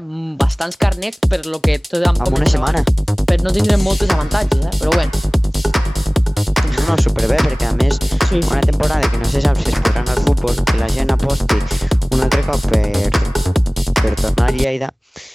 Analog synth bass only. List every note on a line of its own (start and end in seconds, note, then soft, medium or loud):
2.15 2.21 G#1 medium
2.26 2.31 G#1 loud
2.36 2.42 G#1 loud
2.56 2.62 G#1 medium
2.67 2.73 G#1 loud
2.77 2.83 G#1 loud
2.98 3.03 G#1 medium
3.08 3.14 G#2 loud
3.18 3.24 G#1 medium
3.39 3.44 G#1 medium
3.49 3.55 G#1 loud
3.59 3.65 G#2 medium
3.80 3.86 G#1 medium
3.90 3.96 G#1 loud
4.00 4.06 G#1 medium
4.21 4.27 F#1 medium
4.31 4.37 G#1 loud
4.41 4.47 G#1 loud
4.62 4.68 G#1 medium
4.72 4.78 G#1 medium
4.82 4.88 G#1 medium
5.03 5.09 G#1 medium
5.13 5.19 G#1 loud
5.24 5.29 G#1 medium
5.44 5.50 G#1 medium
5.54 5.60 G#1 loud
5.65 5.70 G#1 medium
5.85 5.91 G#1 medium
5.95 6.01 G#1 loud
6.06 6.12 G#1 loud
6.26 6.32 G#1 medium
6.37 6.42 G#2 loud
6.47 6.53 G#1 medium
6.67 6.73 G#1 medium
6.78 6.83 G#1 loud
6.88 6.94 G#2 medium
7.08 7.14 G#1 medium
7.19 7.25 G#1 loud
7.29 7.35 G#1 loud
7.50 7.55 F#1 medium
7.60 7.66 G#1 loud
7.70 7.76 G#1 loud
7.91 7.96 G#1 medium
8.01 8.07 G#1 medium
8.11 8.17 G#1 medium
8.32 8.38 G#1 medium
8.42 8.48 G#1 loud
8.52 8.58 G#1 medium
8.73 8.79 G#1 medium
8.83 8.89 G#1 loud
8.93 8.99 G#1 medium
9.14 9.20 G#1 medium
9.24 9.30 G#1 loud
9.35 9.40 G#1 medium
9.55 9.61 G#1 medium
9.65 9.71 G#1 loud
9.76 9.81 F#1 medium
9.96 10.02 G#1 medium
10.06 10.12 G#1 loud
10.17 10.23 F#1 medium
10.37 10.43 F#1 medium
10.48 10.53 F#1 loud
10.58 10.64 F#1 medium
10.78 10.84 C#2 medium
10.89 10.94 F#1 loud
10.99 11.05 F#1 medium
11.19 11.25 F#1 medium
11.30 11.36 F#1 loud
11.40 11.46 F#1 medium
11.61 11.66 F#1 medium
11.71 11.77 F#1 loud
11.81 11.87 F#1 medium
12.02 12.07 F#1 medium
12.12 12.18 F#1 loud
12.22 12.28 F#1 medium
12.43 12.49 F#1 medium
12.53 12.59 F#1 loud
12.63 12.69 F#1 loud
12.84 12.90 F#1 medium
12.94 13.00 F#2 loud
13.04 13.10 F#1 medium
13.25 13.31 F#1 medium
13.35 13.41 F#1 loud
13.46 13.51 F#2 medium
13.66 13.72 F#1 medium
13.76 13.82 F#1 loud
13.87 13.92 F#1 loud
14.07 14.13 C#2 medium
14.17 14.23 F#1 loud
14.28 14.34 F#1 medium
14.48 14.54 F#1 medium
14.59 14.64 F#1 loud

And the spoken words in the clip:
Mm, Bastants carnets per lo que tot hem En una setmana. Per no tindre moltes avantatges, eh? Però bueno. No, no, superbé, perquè a més Sí, una temporada que no se sap si es podrà anar al futbol, que la gent aposti un altre cop per, per tornar a Lleida.